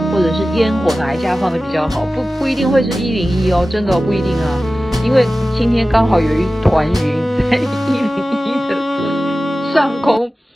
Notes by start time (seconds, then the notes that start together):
Already playing: D#2 D#3 F#3 A3 C#4 D#4 F#4
0.58 C#4
0.88 B3, brush sweep, snare, hi-hat pedal
1.61 C#4
1.88 G#1 C#4, brush sweep, snare
1.95 D#4
2.59 F#3 G#3 C4 D#4 F#4
2.91 G#4, brush sweep, snare, hi-hat pedal
3.23 C2
3.42 C5
3.57 D2
3.88 C#2 E3 A#3, brush sweep, snare
3.93 B3 C#4
3.99 G#4
4.62 A3
4.91 B1, brush sweep, snare, hi-hat pedal
5.62 G#3
5.92 G#1 A3 B3, brush sweep
5.96 E4
6.93 G#2 B3, brush sweep, snare, hi-hat pedal
7.66 C#4
8.98 E3 G#3 B3 C#4
9.02 G#4
10.01 G#3 B3 E4